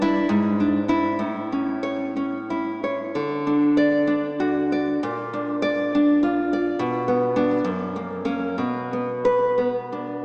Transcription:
Already playing: G2
0.02 D4 E4
0.29 G#2
0.60 D4
0.88 D4 E4
1.19 A2
1.52 C#4
1.83 C#5
2.16 C#4
2.50 E4
2.84 C#5
3.15 D3
3.47 D4
3.77 D5
4.07 D4
4.40 F#4
4.72 D5
5.03 A#2
5.33 D4
5.62 D5
5.95 D4
6.23 F4
6.53 D5
6.79 B2
7.08 B3
7.36 B3 D4
7.64 F#2
7.96 A#3
8.25 A#3 C#4
8.58 B2
8.93 B3
9.25 B4
9.58 B3
9.92 D4

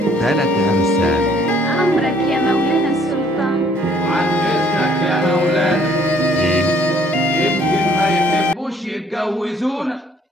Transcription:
Already playing: G#2 D#3 G#3 A#3 D#4 A#4
0.06 A#1 G3 A#4 C#5 G5
0.30 C#4 C#5
0.54 G3
0.78 C#4 C#5
1.02 A#2 F3
1.26 C#4 C#5
1.47 D#3 A#3 G#4
1.72 C#4 C#5
1.93 C2 E3 C4 E4 G4 C5
2.20 E4 C5
2.43 G3
2.66 E4 C5
2.86 G2 E3
3.12 E4 C5
3.36 G3
3.61 E4 C5
3.82 F2 D#3 F4 G#4 D#5
4.07 D#4 C5
4.31 F3
4.55 D#4 C5
4.78 C3
5.02 D#4 C5
5.22 F3 C5
5.48 D#4 C5
5.71 C2 D#5
5.95 D#4 C5
6.19 C3
6.43 D#4 C5
6.67 F3
6.90 D#4 C5
7.13 C3 F5
7.38 D#4 C5
7.62 D#2 F3 A#3 F4 D#5 G5
7.85 D#4 D#5
8.09 F3
8.32 D#4 D#5

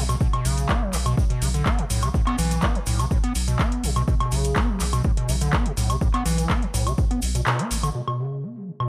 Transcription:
Already playing: B1
0.09 B2, closed hi-hat, high woodblock, shaker
0.21 B2, kick, shaker
0.33 B2, closed hi-hat, high woodblock
0.45 B1 C#3, open hi-hat, shaker
0.58 closed hi-hat, shaker
0.69 B3, kick, clap, shaker
0.82 F#3
0.93 B1 D3, clap, open hi-hat, shaker
1.06 B2, closed hi-hat, high woodblock, shaker
1.17 A2, kick, shaker
1.30 B2, closed hi-hat
1.42 B1 C#3, open hi-hat, shaker
1.54 D3, closed hi-hat, shaker
1.66 B3, kick, clap, shaker
1.78 B2, closed hi-hat
1.90 B1 A2, open hi-hat, shaker
2.02 C#3, closed hi-hat, high woodblock, shaker
2.14 A2, kick, shaker
2.27 B3, clap, closed hi-hat, high woodblock
2.38 B1 E3, open hi-hat, shaker
2.51 closed hi-hat, shaker
2.62 B3, kick, clap, shaker
2.75 D3, closed hi-hat
2.86 B1 A2, open hi-hat, shaker
2.99 C#3, closed hi-hat, high woodblock, shaker
3.11 A2, kick, shaker
3.24 B3, closed hi-hat
3.35 B1, open hi-hat, shaker
3.48 B2, closed hi-hat, shaker
3.59 B3, kick, clap, shaker
3.72 closed hi-hat
3.83 B1 B2, open hi-hat, shaker
3.96 B2, closed hi-hat, high woodblock, shaker
4.08 B2, kick, shaker
4.20 B2, closed hi-hat, high woodblock
4.32 B1 C#3, open hi-hat, shaker
4.44 closed hi-hat, shaker
4.56 B3, kick, clap, shaker
4.69 F#3
4.80 B1 D3, clap, open hi-hat, shaker
4.93 B2, closed hi-hat, high woodblock, shaker
5.04 A2, kick, shaker
5.17 B2, closed hi-hat
5.29 B1 C#3, open hi-hat, shaker
5.41 D3, closed hi-hat, shaker
5.53 B3, kick, clap, shaker
5.66 B2, closed hi-hat
5.77 B1 A2, open hi-hat, shaker
5.90 C#3, closed hi-hat, high woodblock, shaker
6.01 A2, kick, shaker
6.14 B3, clap, closed hi-hat, high woodblock
6.25 B1 E3, open hi-hat, shaker
6.38 closed hi-hat, shaker
6.50 B3, kick, clap, shaker
6.62 D3, closed hi-hat
6.74 B1 A2, open hi-hat, shaker
6.87 C#3, closed hi-hat, high woodblock, shaker
6.98 A2, kick, shaker
7.11 B3, closed hi-hat
7.22 B1, open hi-hat, shaker
7.35 B2, closed hi-hat, shaker
7.46 B2, clap, shaker
7.59 B3, closed hi-hat
7.71 A1 A3, open hi-hat, shaker
7.83 D3, closed hi-hat, high woodblock, shaker
7.95 B2
8.07 B2, high woodblock
8.19 C#3
8.43 B3
8.56 F#3
8.67 D3
8.80 B2, high woodblock

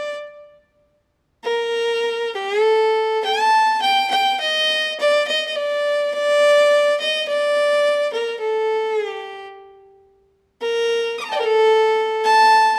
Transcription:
Already playing: D5
1.44 A#4
2.35 G4
2.60 A4
3.24 A5
3.82 G5
4.10 G5
4.40 D#5
5.00 D5
5.27 D#5
5.47 D#5
5.56 D5
6.14 D5
7.00 D#5
7.28 D5
8.13 A#4
8.40 A4
8.95 G#4
9.09 G4
10.61 A#4
11.18 D6 D#6
11.25 A#5
11.29 D#5 G5 A5
11.36 A#4 D5
11.42 A4
12.24 A5

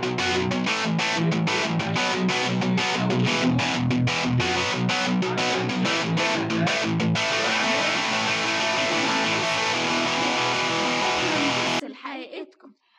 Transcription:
0.03 B2 F#3
0.18 B2 F#3 B3
0.35 B2 F#3
0.51 B2 F#3
0.66 A2 E3 A3
0.83 A2 E3
0.99 A2 E3 A3
1.15 A2 E3
1.32 A2 E3
1.47 A2 E3 A3
1.63 A2 E3
1.80 A2 E3
1.96 B2 F#3 B3
2.12 B2 F#3
2.29 B2 F#3 B3
2.46 B2 F#3
2.61 B2 F#3
2.77 B2 F#3 B3
2.95 B2 F#3
3.10 B2 F#3
3.26 E2 B2 E3
3.42 E2 B2
3.59 E2 B2 E3
3.75 E2 B2
3.91 E2 B2
4.07 E2 B2 E3
4.24 E2 B2
4.40 B2 F#3 B3
4.55 B2 F#3 B3
4.72 B2 F#3
4.89 B2 F#3 B3
5.06 B2 F#3
5.22 B2 F#3
5.38 B2 F#3 B3
5.54 B2 F#3
5.69 B2 F#3
5.85 A2 E3 A3
6.02 A2 E3
6.18 A2 E3 A3
6.34 A2 E3
6.50 A2 E3
6.67 A2 E3 A3
6.83 A2 E3
7.00 A2 E3
7.15 A2 E3 A3
7.31 A2 E3 A3
7.48 A2 E3 A3
7.64 A2 E3 A3
7.80 A2 E3 A3
7.96 A2 E3 A3
8.12 A2 E3 A3
8.28 A2 E3 A3
8.44 A2 E3 A3
8.60 A2 E3 A3
8.76 A2 E3 A3
8.91 A2 E3 A3
9.08 A2 E3 A3
9.25 A2 E3 A3
9.41 A2 E3 A3
9.57 A2 E3 A3
9.73 E2 B2 E3
9.89 E2 B2 E3
10.06 E2 B2 E3
10.21 E2 B2 E3
10.36 E2 B2 E3
10.53 E2 B2 E3
10.70 E2 B2 E3
10.86 E2 B2 E3
11.02 E2 B2 E3
11.18 E2 B2 E3
11.34 E2 B2 E3
11.50 E2 B2 E3
11.66 E2 B2 E3

